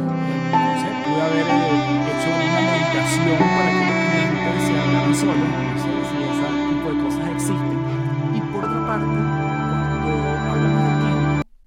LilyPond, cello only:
\new Staff \with { instrumentName = "Cello" } { \time 4/4 \key c \lydian \tempo 4 = 63 c'4 d'4 e'4. fis'8 | e'8 d'4 c'8 d'4. r8 | r1 | }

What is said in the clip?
em, no sé, pude haber eh, hecho alguna meditación para que los dientes se arreglaran solos, no sé si ese tipo de cosas existen. Y por otra parte, cuando hablamos de tiempo,